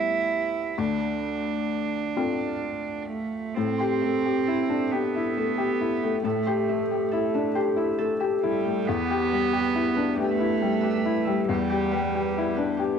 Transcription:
Already playing: G3 B3 E4 G4
0.78 D2 D4
2.17 A3 C4 F4
3.09 A3
3.56 A2 C4 A4
3.78 G4 C6
4.02 A3 E5
4.26 G4
4.47 E4 A4
4.70 D4 E5
4.92 B3 G4
5.15 E4 E5
5.37 A3 A4
5.58 G4 E5
5.81 E4
6.03 A3 G5
6.24 A2 A3 A4
6.46 G4 C5
6.69 A3 E5
6.92 G4
7.12 E4 A4
7.34 D4 E5
7.55 G4 C5
7.76 E4 E5
7.98 A3 A4
8.20 G4 E5
8.43 G3 E4
8.64 A3 G5
8.85 E2 B3
9.07 G4
9.29 G3 B4
9.53 G4
9.75 E4
9.94 D4 B4
10.15 A3 G4
10.20 G4
10.38 E4 B4
10.62 G3
10.81 G4 B4
11.06 E4
11.25 G3 E5
11.49 E2 G3
11.69 G4
11.91 G3 B4
12.15 G4
12.38 E4
12.56 D4 B4
12.77 G4

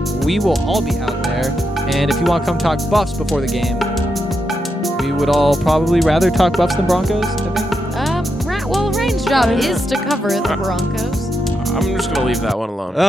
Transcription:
Already playing: G1 D3 G3 D4 F4 A#4
0.06 cabasa
0.22 G1 A#3, kick, cabasa
0.40 cabasa
0.56 closed hi-hat, udu
0.74 A#3, cabasa
0.90 G1 A#3, kick, cabasa
1.08 C4, cross-stick, cabasa
1.24 D3, closed hi-hat, low woodblock
1.43 A#3, cabasa
1.58 G1 C4 G4 D#5, kick, cabasa
1.76 cabasa, low woodblock
1.92 G3, closed hi-hat
2.11 A#3, cabasa, low woodblock
2.26 G1, kick, cross-stick, cabasa
2.45 cabasa
2.60 D3, closed hi-hat
2.79 cabasa
2.94 G1, kick, cabasa
3.14 cabasa
3.29 closed hi-hat
3.47 A#3, cabasa
3.63 G3, kick, cabasa
3.81 cross-stick, cabasa, low woodblock
3.97 G4, closed hi-hat, udu
4.15 F3, cabasa
4.31 G3 F4, kick, cabasa
4.50 cabasa, low woodblock
4.65 closed hi-hat
4.83 F4, cabasa
4.99 G1, kick, cross-stick, cabasa
5.19 cabasa
5.33 D3, closed hi-hat
5.53 cabasa
5.67 G1 A#3, kick, cabasa
5.87 cabasa
6.01 closed hi-hat, udu
6.19 A#3, cabasa
6.36 G1 A#3, kick, cabasa
6.53 C4, cross-stick, cabasa
6.70 D3, closed hi-hat, low woodblock
6.88 A#3, cabasa
7.03 G1 A3 C4 F4 G4 C5, kick, cabasa
7.23 cabasa, low woodblock
7.37 G3, closed hi-hat
7.56 A3, cabasa, low woodblock
7.72 G1, kick, cross-stick, cabasa
7.91 cabasa
8.06 D3, closed hi-hat
8.25 cabasa
8.40 G1, kick, cabasa
8.59 cabasa
8.74 D3, closed hi-hat
8.92 C4, cabasa
9.08 C4, kick, cabasa
9.27 cross-stick, cabasa, low woodblock
9.42 A3, closed hi-hat, udu
9.61 G3, cabasa
9.76 G3 D4 A#4, kick, cabasa
9.95 cabasa, low woodblock
10.11 closed hi-hat
10.29 F4, cabasa
10.45 G1, kick, cross-stick, cabasa
10.64 cabasa
10.79 D3, closed hi-hat
10.98 cabasa
11.13 G1 A#3, kick, cabasa
11.32 cabasa
11.47 closed hi-hat, udu
11.65 A#3, cabasa
11.81 G1 A#3, kick, cabasa
11.99 C4, cross-stick, cabasa
12.15 D3, closed hi-hat, low woodblock
12.33 A#3, cabasa
12.49 G4

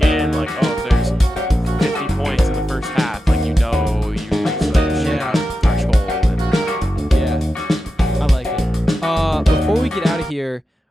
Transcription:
0.01 D#2 G3 C#4 F#4 G4 A#4 D#5, kick, closed hi-hat
0.19 closed hi-hat
0.31 G4 A#4 C#5, muted clean electric guitar stroke, closed hi-hat
0.46 G3 C#4 F#4, snare, closed hi-hat
0.61 A#3 G4 A#4, snare
0.77 muted clean electric guitar stroke, muted fingered electric bass stroke, closed hi-hat
0.90 A#1 G3 C#4 F#4, kick, open hi-hat
1.06 muted clean electric guitar stroke, closed hi-hat
1.20 A#3 C#4 F#4, muted clean electric guitar stroke, kick, closed hi-hat
1.36 G3 A#3 C#4 F#4 G4, muted fingered electric bass stroke, closed hi-hat
1.49 A#1, muted clean electric guitar stroke, kick, closed hi-hat
1.65 A#3 C#4 F#4, muted clean electric guitar stroke, closed hi-hat
1.79 A#3 G4 A#4, muted clean electric guitar stroke, snare
1.95 G3 C#4 F#4, closed hi-hat
2.09 F#1, muted clean electric guitar stroke, closed hi-hat
2.24 G1, muted clean electric guitar stroke, closed hi-hat
2.38 G#1 A#3 C4 F#4, kick, closed hi-hat
2.54 closed hi-hat
2.69 muted clean electric guitar stroke, closed hi-hat
2.83 A#3 C4 F#4, snare, closed hi-hat
2.98 snare
3.14 muted clean electric guitar stroke, muted fingered electric bass stroke, closed hi-hat
3.27 D#2 A#3 C4 F#4, kick, open hi-hat
3.43 muted clean electric guitar stroke, closed hi-hat
3.57 muted clean electric guitar stroke, kick, closed hi-hat
3.72 D#2 A#3 C4 F#4, closed hi-hat
3.86 A#1, muted clean electric guitar stroke, closed hi-hat
4.02 G#1, muted clean electric guitar stroke, closed hi-hat
4.16 snare
4.31 G#2, muted clean electric guitar stroke, snare
4.45 A#3 C4 F#4, snare
4.61 D2, muted clean electric guitar stroke, snare
4.74 D#2 G3 C#4 F#4 G4 A#4 D#5, kick, closed hi-hat
4.90 closed hi-hat
5.04 G4 A#4 C#5, muted clean electric guitar stroke, closed hi-hat
5.20 G3 C#4 F#4, closed hi-hat
5.34 A#3 G4 A#4, snare
5.50 muted fingered electric bass stroke, muted clean electric guitar stroke, closed hi-hat
5.63 A#1 G3 C#4 F#4, kick, open hi-hat
5.79 muted clean electric guitar stroke, closed hi-hat
5.93 A#3 C#4 F#4, muted clean electric guitar stroke, kick, closed hi-hat
6.08 G3 A#3 C#4 F#4 G4, muted fingered electric bass stroke, closed hi-hat
6.22 A#1, muted clean electric guitar stroke, kick, closed hi-hat
6.38 A#3 C#4 F#4, muted clean electric guitar stroke, closed hi-hat
6.52 A#3 G4 A#4, muted clean electric guitar stroke, snare
6.67 G3 C#4 F#4, closed hi-hat
6.82 F#1, muted clean electric guitar stroke, closed hi-hat
6.96 D2, muted clean electric guitar stroke, closed hi-hat
7.11 D#2 G3 C#4 F#4, kick, closed hi-hat
7.27 closed hi-hat
7.40 muted clean electric guitar stroke, closed hi-hat
7.55 G3 C#4 F#4, snare, closed hi-hat
7.70 snare
7.85 muted clean electric guitar stroke, muted fingered electric bass stroke, closed hi-hat
7.99 A#1 G3 C#4 F#4, kick, open hi-hat
8.15 muted clean electric guitar stroke, closed hi-hat
8.29 muted clean electric guitar stroke, kick, closed hi-hat
8.45 G3 C#4 F#4, muted fingered electric bass stroke, closed hi-hat
8.58 A#1, muted clean electric guitar stroke, closed hi-hat
8.74 muted clean electric guitar stroke, closed hi-hat
8.88 muted clean electric guitar stroke, snare
9.03 G3 C#4 F#4, closed hi-hat
9.17 F#1, muted clean electric guitar stroke, closed hi-hat
9.32 D2, muted clean electric guitar stroke, closed hi-hat
9.46 D#2 G3 C#4 F#4 G4 A#4 D#5, kick, closed hi-hat
9.62 closed hi-hat
9.76 G4 A#4 C#5, muted clean electric guitar stroke, closed hi-hat
9.91 G3 C#4 F#4, closed hi-hat
10.05 A#3 G4 A#4, snare
10.21 muted fingered electric bass stroke, muted clean electric guitar stroke, closed hi-hat

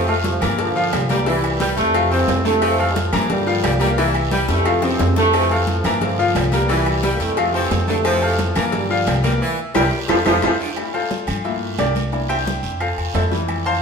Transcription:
Already playing: F2 F3
0.08 A3 F4 F5 F6, high conga, low agogo
0.24 A2 C3 F3, cowbell, high conga, low timbale, short guiro
0.41 G2 E3 A#3 A#4 A#5, cowbell, high conga, low conga, low agogo, short guiro, claves
0.59 A#2 D3 F3, cowbell, high conga, low agogo, long guiro
0.76 F3 F4 F5, high conga
0.93 C2 G3, cowbell, high conga, low timbale, low agogo, short guiro, claves
1.09 A#2 E3 G3 A#3 A#4 A#5, cowbell, high conga, low agogo, short guiro
1.26 E3 E4 E5, cowbell, low agogo, long guiro
1.44 high conga, low agogo, claves
1.60 G3 G4 G5, cowbell, high conga, low timbale, short guiro
1.77 F2 C3 E3 A3, cowbell, high conga, short guiro
1.94 F3 F4 F5, cowbell, high conga, low agogo, long guiro, claves
2.11 E3 F3 A3 C4 C5 C6, high conga, low agogo
2.28 F2, cowbell, high conga, low timbale, low agogo, short guiro
2.45 C3 D3 E3 A3 A4 A5, high conga, short guiro
2.62 F3, cowbell, high conga, low agogo, long guiro, claves
2.78 A3 A4 F5 F6, high conga, low agogo
2.95 A2 C3 F3, cowbell, high conga, low timbale, short guiro
3.13 G2 E3 A#3 A#4 A#5, cowbell, high conga, low conga, low agogo, short guiro, claves
3.29 A#2 D3 G3, cowbell, high conga, low conga, low agogo, long guiro
3.47 F3 F4 F5, high conga
3.63 C2 G3, cowbell, high conga, low timbale, low agogo, short guiro, claves
3.80 E3 G3 A#3 A#4 A#5, cowbell, high conga, low agogo, short guiro
3.97 E3 E4 E5, cowbell, high conga, low agogo, long guiro
4.15 high conga, low agogo, claves
4.31 G3 G4 G5, cowbell, high conga, low timbale, short guiro
4.48 F2 C3 E3 A3, cowbell, high bongo, high conga, short guiro
4.65 F3 F4 F5, cowbell, high conga, low agogo, long guiro, claves
4.82 E3 F3 A3 C4 C5 C6, low bongo, high conga, low agogo
4.99 F2, cowbell, low bongo, high conga, low timbale, low agogo, short guiro
5.16 C3 D3 E3 A3 A4 A5, low bongo, high conga, short guiro
5.33 F3, cowbell, low agogo, long guiro, claves
5.50 A3 A4 F5 F6, high conga, low agogo
5.67 A2 C3 F3, cowbell, high conga, low timbale, short guiro
5.84 G2 E3 A#3 A#4 A#5, cowbell, high conga, low conga, low agogo, short guiro, claves
6.01 A#2 D3 F3, cowbell, high conga, low conga, low agogo, long guiro
6.18 F3 F4 F5, high conga
6.35 C2 G3, cowbell, high conga, low timbale, low agogo, short guiro, claves
6.52 A#2 E3 G3 A#3 A#4 A#5, cowbell, high conga, low agogo, short guiro
6.69 E3 E4 E5, cowbell, high conga, low agogo, long guiro
6.86 high conga, low agogo, claves
7.03 G3 G4 G5, cowbell, high conga, low timbale, short guiro
7.13 A#3
7.20 F2 C3 E3 A3, cowbell, high conga, short guiro
7.37 F3 F4 F5, cowbell, high conga, low agogo, long guiro, claves
7.54 E3 F3 A3 C4 C5 C6, high conga, low agogo
7.71 F2, cowbell, high conga, low timbale, low agogo, short guiro
7.88 C3 D3 E3 A3 A4 A5, high conga, short guiro
8.05 F3, cowbell, high conga, low agogo, long guiro, claves
8.22 A3 A4 F5 F6, high conga, low agogo
8.39 A2 C3 F3, cowbell, high conga, low timbale, short guiro
8.55 G2 E3 A#3 A#4 A#5, cowbell, high conga, low conga, low agogo, short guiro, claves
8.72 A#2 D3 G3, cowbell, high conga, low conga, low agogo, long guiro
8.90 F3 F4 F5, high conga
9.07 C2 G3, cowbell, high conga, low timbale, low agogo, short guiro, claves
9.23 E3 G3 A#3 A#4 A#5, cowbell, high conga, low agogo, short guiro
9.41 E3
9.74 C2 C3 E3 G3 G4 A#4 C5, cowbell, high conga, high timbale, long guiro, claves
10.08 F2 C3 E3 F3 F4 A4 C5, cowbell, high conga, high timbale, long guiro, claves
10.25 F2 C3 E3 F3 F4 A4 C5, cowbell, high conga, high timbale, long guiro, claves
10.42 F2 C3 E3 F3 F4 A4 C5, cowbell, high conga, high timbale, long guiro, claves
10.60 D3
10.77 G3 A3 E4, high conga, low agogo, long guiro, claves
10.94 F4 A4 C5 F5, high conga, low agogo
11.11 high conga, low timbale, short guiro
11.27 G2, high conga, low conga, low agogo, short guiro, claves
11.44 A3 A#3 E4 F4 E5, high conga, low agogo, long guiro
11.62 high conga
11.78 C2 D4 G4 A#4 D5, high conga, low timbale, low agogo, short guiro, claves
11.95 high conga, low agogo, short guiro
12.12 A#3 D4 E4, high conga, low agogo, long guiro
12.29 G4 C5 E5 G5, high conga, low agogo, claves
12.46 high conga, low timbale, short guiro
12.63 F2, high conga, short guiro
12.80 F4 A4 C5 F5, high conga, low agogo, long guiro, claves
12.97 E2, high conga, low agogo
13.14 F2 E4 A4 C5 E5, high conga, low timbale, low agogo, short guiro
13.31 E3 G3 A3, high conga, short guiro
13.48 high conga, low agogo, long guiro, claves
13.65 C5 F5 A5 C6, high conga, low agogo

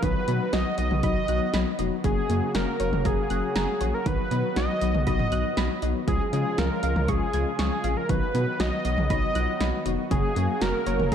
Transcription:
0.03 B1 D#3 F#3 B3 D#4 F#4 B4, kick, closed hi-hat
0.28 B2 F#3 B3 D#4 F#4, closed hi-hat
0.53 B1 F#3 B3 D#4 F#4 D#5, snare, closed hi-hat
0.78 B1 F#3 B3 D#4 F#4 D#5, closed hi-hat
0.91 B1, mid tom
1.03 B1 F#3 B3 D#4 F#4 D#5 B5, kick, closed hi-hat
1.28 B1 F#3 B3 D#4 F#4 F#6, closed hi-hat
1.54 B1 F#3 B3 D#4 F#4 B5, snare, closed hi-hat
1.79 F1 F#3 B3 D#4 F#4 D#5, closed hi-hat
2.04 F#1 C#3 F#3 A#3 C#4 F#4 G#4, kick, closed hi-hat
2.29 F#2 F#3 A#3 C#4 F#4, closed hi-hat
2.54 F#1 F#3 A#3 C#4 F#4 A#4, snare, closed hi-hat
2.80 F#1 F#3 A#3 C#4 F#4 C#5, closed hi-hat
2.93 F#1, mid tom
3.05 F#1 F#3 A#3 C#4 F#4 G#4 A#5, kick, closed hi-hat
3.30 F#1 F#3 A#3 C#4 F#4 F#6, closed hi-hat
3.55 F#1 F#3 A#3 C#4 F#4 G#4 A#5, snare, closed hi-hat
3.81 A#1 F#3 A#3 C#4 F#4 C#5, closed hi-hat
3.94 A#4
4.06 B1 D#3 F#3 B3 D#4 F#4 B4, kick, closed hi-hat
4.31 B2 F#3 B3 D#4 F#4, closed hi-hat
4.56 B1 F#3 B3 D#4 F#4 D#5, snare, closed hi-hat
4.81 B1 F#3 B3 D#4 F#4 D#5, closed hi-hat
4.94 B1, mid tom
5.07 B1 F#3 B3 D#4 F#4 D#5 B5, kick, closed hi-hat
5.19 mid tom
5.32 B1 F#3 B3 D#4 F#4 F#6, closed hi-hat
5.57 B1 F#3 B3 D#4 F#4 B5, snare, closed hi-hat
5.82 B1 F#3 B3 D#4 F#4 D#5, closed hi-hat
6.08 C#2 C#3 F3 G#3 C#4 F4 G#4, kick, closed hi-hat
6.33 C#3 F3 G#3 C#4 F4 G#4, closed hi-hat
6.58 C#2 F3 G#3 C#4 F4 G#4 A#4, snare, closed hi-hat
6.83 C#2 F3 G#3 C#4 F4 F5, closed hi-hat
6.96 C#2, mid tom
7.08 C#2 F3 G#3 C#4 F4 G#4 C#6, kick, closed hi-hat
7.33 C#2 F3 G#3 C#4 F4 G#6, closed hi-hat
7.59 C#2 F3 G#3 C#4 F4 G#4 C#6, snare, closed hi-hat
7.84 A#1 F3 G#3 C#4 F4 F5, closed hi-hat
7.97 A#4
8.09 B1 D#3 F#3 B3 D#4 F#4 B4, kick, closed hi-hat
8.35 B2 F#3 B3 D#4 F#4, closed hi-hat
8.60 B1 F#3 B3 D#4 F#4 D#5, snare, closed hi-hat
8.85 B1 F#3 B3 D#4 F#4 D#5, closed hi-hat
8.98 B1, mid tom
9.10 B1 F#3 B3 D#4 F#4 D#5 B5, kick, closed hi-hat
9.35 B1 F#3 B3 D#4 F4 F#6, closed hi-hat
9.60 B1 F#3 B3 D#4 F#4 B5, snare, closed hi-hat
9.86 F1 F#3 B3 D#4 F#4 D#5, closed hi-hat
10.11 F#1 C#3 F#3 A#3 C#4 F#4 G#4, kick, closed hi-hat
10.36 F#2 F#3 A#3 C#4 F#4, closed hi-hat
10.61 F#1 F#3 A#3 C#4 F#4 A#4, snare, closed hi-hat
10.86 F#1 F#3 A#3 C#4 F#4 C#5, closed hi-hat
10.99 F#1, mid tom
11.12 A#3 C#4 A#5

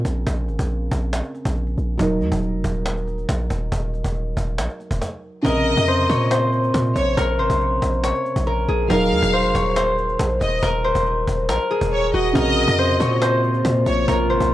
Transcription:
Already playing: C#3 C4 F#4 G#4 A#4
0.05 A#1, cajon bass, cajon slap
0.27 A#1, cajon bass
0.48 G#1, cajon slap
0.59 A#1, cajon bass
0.70 cajon slap
0.91 A#1, cajon bass
1.02 cajon slap
1.13 cajon slap
1.24 cajon slap
1.35 cajon slap
1.45 A#1, cajon bass
1.56 cajon slap
1.67 cajon slap
1.78 A#1, cajon slap
1.97 D#1 F#3 D#4, cajon bass
2.02 A#4
2.21 D#2, cajon slap
2.32 D#1, cajon bass
2.43 cajon slap
2.53 F1
2.64 D#1, cajon bass
2.75 cajon slap
2.86 cajon slap
2.97 cajon slap
3.07 cajon slap
3.18 cajon slap
3.29 A#1, cajon bass, cajon slap
3.40 cajon slap
3.50 D#1, cajon bass, cajon slap
3.72 D#1, cajon bass
3.94 cajon slap
4.04 D#1, cajon bass
4.15 cajon slap
4.37 D#1, cajon bass
4.48 cajon slap
4.58 A#1, cajon slap
4.69 cajon slap
4.80 cajon slap
4.91 D#1, cajon bass
5.02 cajon bass, cajon slap
5.42 A#1 C3 C#3 A#4 D#5, cajon bass
5.47 A#4
5.66 cajon slap
5.77 F2, cajon bass
5.88 C5, cajon slap
6.09 A#2 C#5, cajon bass
6.20 cajon slap
6.31 C5, cajon slap
6.42 cajon slap
6.53 cajon slap
6.63 cajon slap
6.74 A#2, cajon bass, cajon slap
6.85 cajon slap
6.96 A#1 C#5, cajon bass, cajon slap
7.17 A#1 A#4, cajon bass
7.39 G#1 C5, cajon slap
7.50 A#1, cajon bass
7.61 cajon slap
7.82 A#1, cajon bass
7.93 cajon slap
8.04 C#5, cajon slap
8.15 cajon slap
8.25 cajon slap
8.36 A#1, cajon bass
8.47 A#4, cajon slap
8.58 cajon slap
8.68 A#1 G#4, cajon slap
8.88 D#1 F#3 D#4 A#4 F5, cajon bass
8.93 A#4
9.12 D#2, cajon slap
9.22 D#1, cajon bass
9.33 C5, cajon slap
9.44 F1
9.55 D#1 C#5, cajon bass
9.65 cajon slap
9.76 C5, cajon slap
9.87 cajon slap
9.98 cajon slap
10.09 cajon slap
10.19 A#1, cajon bass, cajon slap
10.30 cajon slap
10.41 D#1 D#5, cajon bass, cajon slap
10.63 D#1 A#4, cajon bass
10.84 C5, cajon slap
10.95 D#1, cajon bass
11.06 cajon slap
11.27 D#1, cajon bass
11.38 cajon slap
11.49 A#1 A#4, cajon slap
11.60 cajon slap
11.71 G#4, cajon slap
11.81 D#1, cajon bass
11.92 C#5, cajon slap
12.03 cajon slap
12.14 D#1 F#4 D#5, cajon slap
12.33 A#1 A#2 C3 C#3 A#3 F4 A#4 D#5, cajon bass
12.38 A#4
12.57 cajon slap
12.68 F2, cajon bass
12.79 C5, cajon slap
13.00 A#2 C#5, cajon bass
13.22 C5, cajon slap
13.33 cajon slap
13.43 cajon slap
13.54 cajon slap
13.65 A#2, cajon bass, cajon slap
13.76 cajon slap
13.86 A#1 C#5, cajon bass, cajon slap
14.08 A#1 A#4, cajon bass
14.30 G#1 C5, cajon slap
14.40 A#1, cajon bass

